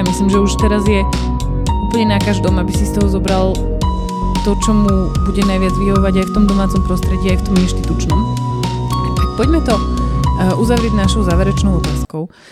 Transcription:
0.00 1.67 B2 medium
0.00 1.65 C#3 medium
0.00 1.65 F#3 medium
0.00 1.65 B3 medium
0.00 0.32 C#4 medium
0.00 1.63 F#4 medium
0.05 0.30 B1 medium
0.05 0.58 F#4 medium
0.05 0.34 A#5 loud
0.05 snare loud
0.05 closed hi-hat medium
0.05 tambourine medium
0.32 0.57 B1 loud
0.32 0.85 C#4 medium
0.32 0.61 C#6 loud
0.32 closed hi-hat medium
0.59 0.83 B1 medium
0.59 1.72 F#4 medium
0.59 1.37 B5 medium
0.59 kick medium
0.59 closed hi-hat medium
0.86 1.10 B1 loud
0.86 1.38 C#4 medium
0.86 kick medium
0.86 closed hi-hat medium
1.13 1.37 B1 loud
1.13 2.24 B3 medium
1.13 snare loud
1.13 closed hi-hat medium
1.13 tambourine medium
1.40 1.64 F#1 loud
1.40 1.72 C#4 medium
1.40 closed hi-hat soft
1.67 1.90 G#1 loud
1.67 3.81 G#2 medium
1.67 3.80 B2 medium
1.67 3.79 G#3 medium
1.67 3.80 D#4 medium
1.67 3.80 A#4 medium
1.67 3.25 A#5 loud
1.67 kick loud
1.67 closed hi-hat medium
1.94 2.47 D#4 medium
1.94 closed hi-hat medium
2.07 2.19 G#1 loud
2.21 2.44 G#1 loud
2.21 2.75 A#4 medium
2.21 snare loud
2.21 closed hi-hat medium
2.21 tambourine medium
2.47 2.71 G#1 medium
2.47 3.01 D#4 medium
2.47 kick medium
2.47 closed hi-hat medium
2.74 2.98 G#1 loud
2.74 4.35 A#4 medium
2.74 kick medium
2.74 closed hi-hat medium
3.01 3.25 G#1 medium
3.01 3.54 D#4 medium
3.01 kick medium
3.01 closed hi-hat medium
3.28 3.51 G#1 loud
3.28 3.87 B3 medium
3.28 snare loud
3.28 closed hi-hat medium
3.28 tambourine medium
3.54 3.78 F1 loud
3.54 3.87 D#4 medium
3.54 closed hi-hat soft
3.81 4.05 F#1 loud
3.81 12.05 C#3 medium
3.81 5.96 F#3 medium
3.81 8.06 G#3 medium
3.81 8.06 A#3 medium
3.81 12.05 F#4 medium
3.81 4.37 B5 medium
3.81 kick loud
3.81 ride medium
4.09 4.61 F#4 medium
4.09 ride soft
4.21 4.33 F#1 medium
4.35 4.59 F#1 medium
4.35 4.88 A#4 medium
4.35 4.63 A#5 medium
4.35 snare loud
4.35 ride medium
4.35 tambourine medium
4.62 4.85 F#1 medium
4.62 5.16 F#4 medium
4.62 4.90 C#6 medium
4.62 ride soft
4.88 5.12 F#1 loud
4.88 6.48 A#4 medium
4.88 5.43 D#6 loud
4.88 kick medium
4.88 ride medium
5.15 5.39 F#1 loud
5.15 5.69 F#4 medium
5.15 kick loud
5.15 ride soft
5.42 5.65 F#1 loud
5.42 7.56 C#4 medium
5.42 5.97 C#6 loud
5.42 snare loud
5.42 ride medium
5.42 tambourine medium
5.69 5.92 F1 medium
5.69 6.23 F#4 medium
5.69 ride soft
5.95 6.19 F#1 loud
5.95 8.10 F#3 medium
5.95 6.50 D#6 loud
5.95 kick loud
5.95 ride medium
6.22 6.76 F#4 medium
6.22 ride soft
6.35 6.47 F#1 loud
6.48 6.72 F#1 loud
6.48 7.02 A#4 medium
6.48 7.79 C#6 medium
6.48 snare loud
6.48 ride medium
6.48 tambourine medium
6.76 6.99 F#1 medium
6.76 7.29 F#4 medium
6.76 kick medium
6.76 ride soft
7.03 7.26 F#1 loud
7.03 8.15 A#4 medium
7.03 kick medium
7.03 ride medium
7.29 7.53 F#1 medium
7.29 7.83 F#4 medium
7.29 kick medium
7.29 ride soft
7.56 7.80 F#1 loud
7.56 8.37 C#4 medium
7.56 snare loud
7.56 ride medium
7.56 tambourine medium
7.83 8.06 A#1 medium
7.83 8.37 F#4 medium
7.83 ride soft
8.10 8.33 B1 loud
8.10 10.24 B2 medium
8.10 12.05 F#3 medium
8.10 10.22 B3 medium
8.10 8.66 B5 loud
8.10 kick loud
8.10 ride medium
8.37 8.90 C#4 medium
8.37 ride soft
8.50 8.62 B1 medium
8.63 8.87 B1 medium
8.63 9.16 F#4 medium
8.63 8.91 A#5 medium
8.63 snare loud
8.63 ride medium
8.63 tambourine medium
8.90 9.14 B1 loud
8.90 9.43 C#4 medium
8.90 9.16 C#6 medium
8.90 ride soft
9.17 9.41 B1 loud
9.17 10.77 F#4 medium
9.17 9.73 D#6 loud
9.17 kick medium
9.17 ride medium
9.43 9.67 B1 medium
9.43 9.98 C#4 medium
9.43 kick medium
9.43 ride soft
9.70 9.94 B1 loud
9.70 11.82 B3 medium
9.70 10.27 C#6 loud
9.70 snare loud
9.70 ride medium
9.70 tambourine medium
9.97 10.21 A#1 medium
9.97 10.50 C#4 medium
9.97 ride soft
10.24 10.47 B1 loud
10.24 12.05 B2 medium
10.24 12.05 B3 medium
10.24 10.80 B5 medium
10.24 kick loud
10.24 ride medium
10.50 11.04 C#4 medium
10.50 ride soft
10.64 10.76 B1 medium
10.77 11.01 B1 loud
10.77 11.30 F#4 medium
10.77 12.05 C#6 medium
10.77 snare loud
10.77 ride medium
10.77 tambourine medium
11.04 11.28 B1 loud
11.04 11.57 C#4 medium
11.04 kick medium
11.04 ride soft
11.30 11.55 B1 loud
11.30 12.05 F#4 medium
11.30 kick loud
11.30 ride medium
11.57 11.81 B1 medium
11.57 12.05 C#4 medium
11.57 kick loud
11.57 ride soft
11.84 12.05 B1 loud
11.84 12.05 B3 medium
11.84 snare loud
11.84 ride medium
11.84 tambourine medium

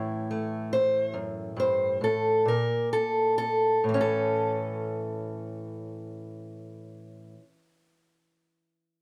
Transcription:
0.00 2.00 A2 medium
0.00 2.46 E3 medium
0.00 0.30 A3 medium
0.00 2.47 C#4 soft
0.00 0.72 E4 soft
0.31 2.47 A3 soft
0.73 1.15 C5 medium
1.14 1.56 F#2 medium
1.56 2.01 G2 medium
1.56 2.02 C5 medium
2.01 2.46 A2 medium
2.01 2.47 A4 medium
2.45 3.78 A#2 medium
2.45 2.92 A#4 medium
2.93 3.37 A4 medium
3.38 3.84 A4 loud
3.84 7.34 A2 medium
3.89 7.39 E3 medium
3.94 7.44 C#4 medium
4.01 7.12 A4 medium

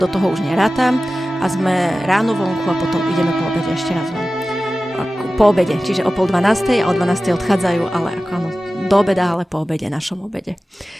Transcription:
0.06 4.08 C#3 medium
0.06 1.61 E4 loud
0.06 1.61 E5 loud
0.06 0.60 G5 medium
0.58 2.08 A5 medium
1.59 2.11 D4 loud
1.59 2.08 D5 medium
2.09 4.14 E4 loud
2.09 4.09 E5 loud
2.09 3.06 A5 medium
3.08 3.61 G5 medium
3.60 4.17 F#5 loud
4.13 6.20 C3 medium
4.13 4.95 A4 loud
4.13 5.19 E5 medium
4.13 4.93 A5 loud
4.91 5.19 G4 loud
4.91 5.17 G5 loud
5.16 5.44 F#4 loud
5.16 7.22 D5 medium
5.16 5.42 F#5 loud
5.41 5.70 E4 loud
5.41 5.67 E5 medium
5.66 6.21 F#4 loud
5.66 6.19 F#5 medium
6.17 8.28 A#2 medium
6.17 7.24 G4 loud
6.17 7.21 G5 loud
7.20 8.27 F#4 loud
7.20 8.27 D5 medium
7.20 8.27 F#5 loud
8.27 9.35 A2 medium
8.27 9.35 F#4 loud
8.27 9.35 C#5 medium
8.27 9.35 F#5 medium

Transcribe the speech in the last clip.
do toho už nerátam a sme ráno vonku a potom ideme po obede ešte raz von po obede, čiže o pol dvanástej a o dvanástej odchádzajú, ale ako áno, do obeda, ale po obede, našom obede.